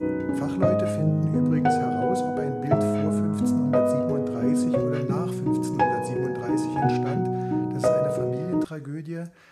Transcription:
0.00 0.59 B1 soft
0.00 0.65 F#2 soft
0.00 0.29 C#4 soft
0.00 0.49 D#4 soft
0.00 0.14 F#4 soft
0.00 0.62 B4 medium
0.00 0.65 C#5 medium
0.29 0.63 C#4 soft
0.62 2.67 G#2 soft
0.62 1.67 D#5 medium
0.98 1.53 D#3 soft
1.34 1.88 B3 soft
1.65 2.22 A#4 soft
1.65 2.70 F#5 medium
2.02 2.58 B4 soft
2.37 2.71 G#4 soft
2.71 4.71 G#2 soft
2.71 3.73 E5 medium
3.06 3.60 G#3 soft
3.41 3.94 B3 soft
3.73 4.28 B4 soft
3.73 4.75 D#5 medium
4.09 4.62 G#4 soft
4.41 4.75 B3 soft
4.74 6.79 B2 soft
4.74 5.81 C#5 medium
5.09 5.67 F#3 soft
5.46 6.02 D#4 soft
5.79 6.35 B4 soft
5.79 6.75 G#5 medium
6.15 6.69 F#4 soft
6.49 7.03 D#4 soft
6.76 6.83 G#5 medium
6.82 8.64 B2 soft
6.82 7.83 F#5 medium
7.16 7.70 F#3 soft
7.51 8.04 D#4 soft
7.84 8.39 B4 soft
7.84 8.64 D#5 medium
8.17 8.64 F#4 soft
8.52 8.64 D#4 soft

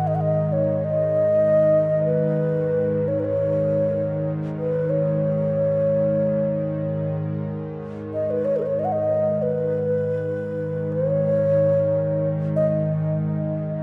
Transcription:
0.00 9.78 G#2 medium
0.00 9.77 D#3 medium
0.07 0.17 D#5 medium
0.15 0.23 F#5 medium
0.21 0.54 D#5 medium
0.53 0.86 C#5 medium
0.84 2.04 D#5 medium
2.05 3.10 B4 medium
3.08 3.21 C#5 medium
3.19 3.26 B4 medium
3.25 4.32 C#5 medium
4.58 4.91 B4 medium
4.90 7.16 C#5 medium
8.14 8.32 D#5 medium
8.31 8.46 B4 medium
8.45 8.58 C#5 medium
8.56 8.60 G#4 medium
8.56 8.59 B4 medium
8.56 8.68 B4 medium
8.66 8.81 C#5 medium
8.79 8.86 D#5 medium
8.85 8.94 F#5 medium
8.92 9.44 D#5 medium
9.42 10.94 B4 medium
9.79 13.82 G#2 medium
9.79 13.82 D#3 medium
10.92 12.28 C#5 medium
12.56 13.82 D#5 medium

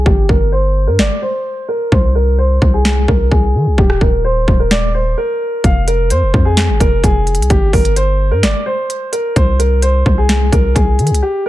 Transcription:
0.06 0.28 G1 loud
0.06 0.26 G4 medium
0.06 kick loud
0.29 0.89 G1 loud
0.29 0.49 A#4 medium
0.29 kick medium
0.52 0.85 C5 medium
0.87 1.00 G2 loud
0.87 0.97 A#4 medium
0.99 1.10 G1 loud
0.99 1.19 D5 medium
0.99 snare loud
1.22 1.66 C5 medium
1.69 1.88 A#4 medium
1.92 2.59 C2 loud
1.92 2.12 C5 medium
1.92 kick loud
2.15 2.35 A#4 medium
2.38 2.71 C5 medium
2.62 3.06 C2 loud
2.62 kick medium
2.74 3.06 G#4 medium
2.85 snare loud
3.08 3.31 C2 loud
3.08 3.28 A#4 medium
3.08 kick medium
3.31 3.56 C2 loud
3.31 3.75 G#4 medium
3.31 kick medium
3.55 3.68 D#3 medium
3.66 3.78 C2 medium
3.78 4.00 D#1 loud
3.78 3.98 G4 medium
3.78 kick loud
3.90 cross-stick medium
4.01 4.46 D#1 loud
4.01 4.21 A#4 medium
4.01 kick medium
4.24 4.57 C5 medium
4.48 5.15 D#1 loud
4.48 kick medium
4.60 4.69 A#4 medium
4.71 4.91 D5 loud
4.71 snare loud
4.94 5.14 C5 medium
5.18 5.61 A#4 medium
5.64 6.12 F1 loud
5.64 5.84 F5 medium
5.64 kick loud
5.64 closed hi-hat medium
5.88 6.07 A#4 medium
5.88 closed hi-hat medium
6.10 6.24 F2 loud
6.10 6.43 C5 medium
6.10 closed hi-hat medium
6.22 6.33 F1 loud
6.34 6.70 F2 loud
6.34 kick medium
6.45 6.78 G#4 medium
6.57 snare loud
6.57 closed hi-hat medium
6.69 6.80 G#1 loud
6.80 7.03 F1 loud
6.80 7.00 A#4 medium
6.80 kick medium
6.80 closed hi-hat medium
7.04 7.40 F1 loud
7.04 7.47 G#4 medium
7.04 kick medium
7.04 closed hi-hat medium
7.27 closed hi-hat soft
7.35 7.50 C2 loud
7.35 closed hi-hat medium
7.42 closed hi-hat medium
7.50 7.72 G1 loud
7.50 7.70 G4 medium
7.50 kick loud
7.50 closed hi-hat medium
7.73 8.33 G1 loud
7.73 7.93 A#4 medium
7.73 kick medium
7.73 closed hi-hat soft
7.73 open hi-hat medium
7.85 closed hi-hat medium
7.96 8.29 C5 medium
7.96 closed hi-hat medium
8.31 8.45 G2 loud
8.31 8.41 A#4 medium
8.43 8.54 G1 loud
8.43 8.63 D5 medium
8.43 snare loud
8.43 closed hi-hat medium
8.66 9.10 C5 medium
8.90 closed hi-hat medium
9.12 9.32 A#4 medium
9.12 closed hi-hat medium
9.36 10.03 C2 loud
9.36 9.56 C5 medium
9.36 kick loud
9.36 closed hi-hat medium
9.59 9.79 A#4 medium
9.59 closed hi-hat medium
9.82 10.15 C5 medium
9.82 closed hi-hat medium
10.06 10.51 C2 loud
10.06 kick medium
10.18 10.51 G#4 medium
10.29 snare loud
10.29 closed hi-hat medium
10.53 10.75 C2 loud
10.53 10.72 A#4 medium
10.53 kick medium
10.53 closed hi-hat medium
10.75 11.00 C2 loud
10.75 11.19 G#4 medium
10.75 kick medium
10.75 closed hi-hat medium
10.99 11.12 D#3 loud
10.99 closed hi-hat soft
11.07 11.22 C2 loud
11.07 closed hi-hat medium
11.15 closed hi-hat medium
11.23 11.42 G4 medium

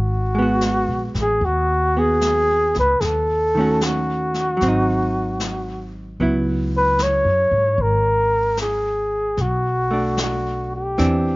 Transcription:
0.00 0.84 G#1 medium
0.00 1.14 F#4 medium
0.35 3.00 G#3 soft
0.35 1.95 B3 soft
0.42 1.97 F#4 soft
0.61 snare soft
0.61 hi-hat pedal soft
0.88 1.13 A#1 soft
1.14 1.39 A1 medium
1.14 snare soft
1.22 1.46 G#4 medium
1.41 2.72 D#2 medium
1.41 2.00 F#4 medium
1.41 brush sweep soft
1.97 3.01 B3 soft
1.97 3.02 F#4 soft
1.97 2.77 G#4 medium
2.21 snare soft
2.21 hi-hat pedal soft
2.74 2.99 C#2 medium
2.74 snare soft
2.80 3.02 B4 medium
3.01 4.56 D#2 medium
3.01 3.07 G#4 medium
3.01 brush sweep soft
3.01 snare soft
3.05 3.85 A4 medium
3.55 4.59 D#3 soft
3.55 4.57 A3 soft
3.59 4.61 C#4 soft
3.59 4.62 F#4 soft
3.81 5.96 F#4 medium
3.81 snare soft
3.81 hi-hat pedal soft
4.34 snare soft
4.57 6.17 F#3 soft
4.57 brush sweep soft
4.57 snare soft
4.61 6.15 G#1 medium
4.61 6.20 C4 soft
4.68 6.22 D#4 soft
5.40 snare soft
5.40 hi-hat pedal soft
6.19 7.21 C#2 medium
6.19 9.38 F#3 soft
6.19 9.38 B3 soft
6.19 9.39 E4 soft
6.19 brush sweep soft
6.77 7.04 B4 medium
6.99 snare soft
6.99 hi-hat pedal soft
7.03 7.83 C#5 medium
7.25 7.49 F#2 soft
7.51 7.76 G#2 medium
7.78 9.33 G#1 medium
7.78 8.59 A#4 medium
7.78 brush sweep soft
8.57 9.42 G#4 medium
8.57 snare soft
8.57 hi-hat pedal soft
9.37 10.93 B1 medium
9.37 10.19 F#4 medium
9.37 brush sweep soft
9.37 snare soft
9.91 10.96 A3 soft
9.91 10.97 D4 soft
10.17 snare soft
10.17 hi-hat pedal soft
10.22 10.71 F#4 medium
10.76 11.36 G4 medium
10.98 11.36 E2 medium
10.98 11.36 E3 soft
10.98 11.36 C4 soft
10.98 11.36 D4 medium
10.98 brush sweep soft
10.98 snare soft

